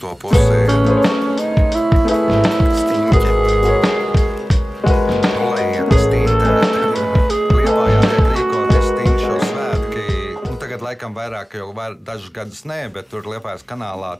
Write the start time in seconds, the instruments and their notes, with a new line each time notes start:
0.31 upright bass A1, upright piano A3 G#4, tenor saxophone B3, kick, closed hi-hat
0.35 upright piano B4 C#5
0.68 tenor saxophone C#4, closed hi-hat
0.84 upright piano A3 G#4, closed hi-hat
0.88 upright piano B4 C5
0.97 upright piano C#5
1.04 snare, closed hi-hat
1.38 tenor saxophone D#4, closed hi-hat
1.57 kick
1.72 tenor saxophone E4, closed hi-hat
1.92 kick
2.05 upright piano A3 G#4, closed hi-hat
2.09 tenor saxophone E4, upright piano B4 E5
2.28 upright bass G#1, snare
2.44 snare, closed hi-hat
2.60 kick
2.77 closed hi-hat
2.94 closed hi-hat
3.10 upright bass G#1, upright piano G#3 F#4 A#4, tenor saxophone G#4, kick, closed hi-hat
3.16 upright piano B4
3.49 closed hi-hat
3.62 upright piano G#3 F#4, closed hi-hat
3.66 upright piano A#4 C#5
3.84 snare, closed hi-hat
4.14 kick, closed hi-hat
4.50 kick, closed hi-hat
4.84 upright piano G#3 F#4, kick, closed hi-hat
4.88 upright piano A#4 B4
5.07 upright bass F#1, snare
5.23 snare, closed hi-hat
5.41 upright piano A#4 F#5
5.57 upright piano F#4 D#5, closed hi-hat
5.73 closed hi-hat
5.78 upright piano C#4 A#4
5.88 upright piano A3 G#4 B4, tenor saxophone G#4, kick
5.92 upright bass A1, upright piano C#5, closed hi-hat
6.20 tenor saxophone G#4
6.26 tenor saxophone A4, closed hi-hat
6.44 upright piano A3 G#5, closed hi-hat
6.48 upright piano B4 D#5
6.63 snare, closed hi-hat
6.94 tenor saxophone B4, closed hi-hat
7.15 kick
7.30 tenor saxophone G#4, closed hi-hat
7.50 kick
7.64 upright piano A3 B4 G#5, tenor saxophone A4, closed hi-hat
7.70 upright piano D#5
7.86 upright bass G#1, snare
8.02 snare, closed hi-hat
8.18 kick
8.35 tenor saxophone F#4, closed hi-hat
8.53 closed hi-hat
8.69 upright piano G#3 F#4 A#4, kick, closed hi-hat
8.75 upright piano B4
9.05 tenor saxophone F#4, kick, closed hi-hat
9.23 upright piano G#3 F#4
9.27 upright piano A#4 C#5
9.39 tenor saxophone G#4, snare
9.44 closed hi-hat
9.73 kick, closed hi-hat
10.09 kick, closed hi-hat
10.42 upright piano G#3 F#4, kick, closed hi-hat
10.46 upright piano A#4 B4
10.67 snare
10.81 snare, closed hi-hat
11.15 closed hi-hat
11.32 closed hi-hat